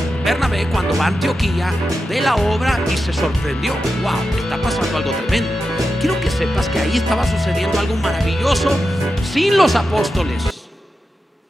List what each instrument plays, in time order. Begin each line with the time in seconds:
Already playing: fingered electric bass D#2, overdriven electric guitar E2 C#3, electric slide guitar B4
0.24 overdriven electric guitar E2 C#3, tonewheel organ D4 F#4 G#4 B4, closed hi-hat
0.43 fingered electric bass E2, overdriven electric guitar E2 B2, kick, closed hi-hat
0.74 overdriven electric guitar E2 B2, tonewheel organ G#4 B4, kick, closed hi-hat
0.82 tonewheel organ D4 F#4 G#4 D5
0.92 overdriven electric guitar E2 C#3, fingered electric bass F#2, snare, closed hi-hat
1.22 overdriven electric guitar E2 C#3, tonewheel organ D4 F#4 G#4 B4, closed hi-hat
1.40 overdriven electric guitar E2 B2, fingered electric bass E2, kick, closed hi-hat
1.71 overdriven electric guitar E2 B2, tonewheel organ G#4 B4, closed hi-hat
1.80 tonewheel organ D4 F#4 G#4 B4
1.89 overdriven electric guitar E2 C#3, fingered electric bass G#2, snare, closed hi-hat
2.19 overdriven electric guitar E2 C#3, tonewheel organ D4 F#4 G#4 B4, snare, closed hi-hat
2.37 overdriven electric guitar E2 B2, fingered electric bass E2, kick, closed hi-hat
2.68 overdriven electric guitar E2 B2, tonewheel organ G#4 C#5, kick, closed hi-hat
2.77 tonewheel organ D4 F#4 G#4 B4
2.85 fingered electric bass D2, overdriven electric guitar E2 C#3, snare, closed hi-hat
3.17 overdriven electric guitar E2 C#3, tonewheel organ D4 F#4 G#4 B4, snare, closed hi-hat
3.35 fingered electric bass C#2, overdriven electric guitar A2 E3, kick, closed hi-hat
3.65 overdriven electric guitar A2 E3, tonewheel organ G4 B4, closed hi-hat
3.74 tonewheel organ C#4 E4 G4 B4
3.83 fingered electric bass B1, overdriven electric guitar A2 F#3, electric slide guitar A4, snare, closed hi-hat
4.13 overdriven electric guitar A2 F#3, tonewheel organ C#4 E4 G4 A4, snare, closed hi-hat
4.30 fingered electric bass A1, overdriven electric guitar A2 E3, electric slide guitar B4, kick, closed hi-hat
4.62 overdriven electric guitar A2 E3, tonewheel organ G4 B4, kick, closed hi-hat
4.70 tonewheel organ C#4 E4 G4 B4
4.78 fingered electric bass G1, overdriven electric guitar A2 F#3, snare, closed hi-hat
4.83 electric slide guitar C#5
5.10 overdriven electric guitar A2 F#3, tonewheel organ C#4 E4 G4 B4, muted fingered electric bass stroke, closed hi-hat
5.28 fingered electric bass A1, overdriven electric guitar A2 E3, electric slide guitar C#5, kick, closed hi-hat
5.59 overdriven electric guitar A2 E3, tonewheel organ G4 B4, closed hi-hat
5.64 electric slide guitar B4
5.68 tonewheel organ C#4 E4 G4 C#5
5.77 fingered electric bass B1, overdriven electric guitar A2 F#3, snare, closed hi-hat
5.82 electric slide guitar C#5
6.08 overdriven electric guitar A2 F#3, tonewheel organ C#4 E4 G4 B4, closed hi-hat
6.13 electric slide guitar C#5
6.26 fingered electric bass C#2, overdriven electric guitar A2 E3, kick, closed hi-hat
6.30 electric slide guitar B4
6.57 overdriven electric guitar A2 E3, tonewheel organ G4 B4, kick, closed hi-hat
6.61 electric slide guitar C#5
6.65 tonewheel organ C#4 E4 G4 B4
6.74 fingered electric bass D2, overdriven electric guitar A2 F#3, snare, closed hi-hat
6.78 electric slide guitar C#5
7.06 overdriven electric guitar A2 F#3, tonewheel organ C#4 E4 G4 B4, electric slide guitar E5, closed hi-hat
7.22 overdriven electric guitar E2 B2, fingered electric bass E2, kick, closed hi-hat
7.54 overdriven electric guitar E2 B2, tonewheel organ G#4 B4, closed hi-hat
7.63 tonewheel organ D4 F#4 G#4 B4
7.72 fingered electric bass D2, overdriven electric guitar E2 C#3, snare, closed hi-hat
8.03 overdriven electric guitar E2 C#3, tonewheel organ D4 F#4 G#4 B4, electric slide guitar E5, closed hi-hat
8.20 fingered electric bass E2, overdriven electric guitar E2 B2, electric slide guitar B4, kick, closed hi-hat
8.51 overdriven electric guitar E2 B2, tonewheel organ G#4 B4, kick, closed hi-hat
8.60 tonewheel organ D4 F#4 G#4 B4
8.68 overdriven electric guitar E2 C#3, fingered electric bass F#2, snare, closed hi-hat
9.00 overdriven electric guitar E2 C#3, tonewheel organ D4 F#4 G#4 B4, closed hi-hat
9.17 overdriven electric guitar E2 B2, fingered electric bass G#2, kick, closed hi-hat
9.48 overdriven electric guitar E2 B2, tonewheel organ G#4 B4, closed hi-hat
9.57 tonewheel organ D4 F#4 G#4 B4
9.66 overdriven electric guitar E2 C#3, fingered electric bass E2, snare, closed hi-hat
9.97 overdriven electric guitar E2 C#3, tonewheel organ D4 F#4 G#4 B4, muted fingered electric bass stroke, closed hi-hat
10.15 fingered electric bass D2, overdriven electric guitar E2 B2, kick, closed hi-hat
10.45 overdriven electric guitar E2 B2, tonewheel organ G#4 B4 E5, kick, closed hi-hat